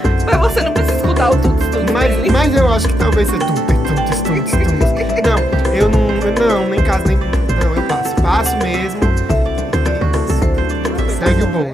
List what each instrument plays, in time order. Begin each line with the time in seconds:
Already playing: ambient pad C3 F#3 A3 D4, kora G4 A4 D5 E5, marimba F#5
0.04 log drum bass F#2, synth pluck C4 E4 F#4 A4, kora C5, kick, shaker
0.20 shaker
0.32 log drum bass C2, synth pluck C4 E4 F#4 A4, marimba E5, kick, low conga, shaker
0.48 kora D5
0.61 marimba E5, low bongo, shaker
0.75 log drum bass D2, synth pluck C4 E4 F#4 A4, kora C5, cross-stick, shaker
0.88 marimba C5, cross-stick, high bongo, shaker
1.04 log drum bass D2, kora F#4, low bongo
1.16 synth pluck C4 E4 F#4 A4, marimba C5, cross-stick, open hi-hat, low conga, shaker
1.32 log drum bass C2, kora A4, high bongo, shaker
1.44 log drum bass D2, synth pluck C4 E4 F#4 A4, kick, low conga, shaker
1.60 kora C5, low bongo
1.72 kora D5, marimba D5, shaker
1.87 synth pluck C4 E4 F#4 A4, cross-stick, low bongo, shaker
2.00 marimba C5, kora E5, kick, high bongo, shaker
2.28 log drum bass F#2, synth pluck C4 E4 F#4 A4, kora C5, kick, open hi-hat, shaker
2.44 shaker
2.56 log drum bass E2, kick, low conga, shaker
2.73 kora D5
2.84 kick, cross-stick, low bongo, shaker
3.00 log drum bass D2, kora C5, shaker
3.12 kick, cross-stick, high bongo, shaker
3.28 kora F#4, low bongo
3.40 marimba G5, cross-stick, open hi-hat, low conga, shaker
3.56 kora A4, high bongo, shaker
3.68 log drum bass A1, ambient pad G3 E4, synth pluck C4 E4 G4 B4, kick, low conga, shaker
3.85 kora C5, low bongo
3.96 kora D5, marimba G5, shaker
4.12 cross-stick, shaker
4.25 kora E5, high bongo, shaker
4.52 log drum bass E2, synth pluck C4 E4 G4 B4, kora C5, kick, shaker
4.68 shaker
4.80 log drum bass A1, synth pluck C4 E4 G4 B4, marimba E5, kick, low conga, shaker
4.97 kora D5
5.09 marimba E5, low bongo, shaker
5.24 log drum bass C2, synth pluck C4 E4 G4 B4, kora C5, cross-stick, shaker
5.37 marimba C5, cross-stick, high bongo, shaker
5.52 log drum bass C2, kora G4, low bongo
5.65 synth pluck C4 E4 G4 B4, marimba C5, cross-stick, open hi-hat, low conga, shaker
5.80 log drum bass G1, kora A4, high bongo, shaker
5.93 log drum bass A1, synth pluck C4 E4 G4 B4, marimba C5, kick, low conga, shaker
6.09 kora C5, low bongo
6.21 kora D5, marimba D5, shaker
6.36 synth pluck C4 E4 G4 B4, cross-stick, shaker
6.49 marimba C5, kora E5, high bongo, shaker
6.77 log drum bass D2, synth pluck C4 E4 G4 B4, kora C5, kick, shaker
6.93 shaker
7.05 log drum bass C2, kick, low conga, shaker
7.21 kora D5
7.33 kick, cross-stick, low bongo, shaker
7.49 log drum bass A1, kora C5, shaker
7.61 kick, cross-stick, high bongo, shaker
7.76 synth pluck C4 E4 G4 B4, kora G4, low bongo
7.89 marimba F#5, cross-stick, open hi-hat, low conga, shaker
8.05 kora A4, high bongo, shaker
8.17 log drum bass D2, ambient pad F#3 A3 D4, synth pluck C4 E4 F#4 A4, kick, low conga, shaker
8.33 kora C5, low bongo
8.45 kora D5, marimba F#5, shaker
8.61 cross-stick, shaker
8.74 kora E5, high bongo, shaker
9.01 log drum bass F#2, synth pluck C4 E4 F#4 A4, kora C5, kick, shaker
9.17 shaker
9.29 log drum bass C2, synth pluck C4 E4 F#4 A4, marimba E5, kick, low conga, shaker
9.46 kora D5
9.58 low bongo, shaker
9.73 log drum bass D2, synth pluck C4 E4 F#4 A4, kora C5, cross-stick, shaker
9.86 marimba D5, cross-stick, high bongo, shaker
10.01 log drum bass D2, kora F#4, low bongo
10.13 synth pluck C4 E4 F#4 A4, cross-stick, open hi-hat, low conga, shaker
10.29 log drum bass C2, kora A4, high bongo, shaker
10.41 log drum bass D2, synth pluck C4 E4 F#4 A4, marimba C5, kick, low conga, shaker
10.58 kora C5, low bongo
10.69 kora D5, shaker
10.85 synth pluck C4 E4 F#4 A4, cross-stick, shaker
10.98 kora E5, kick, high bongo, shaker
11.26 log drum bass F#2, synth pluck C4 E4 F#4 A4, kora C5, kick, open hi-hat, shaker
11.41 shaker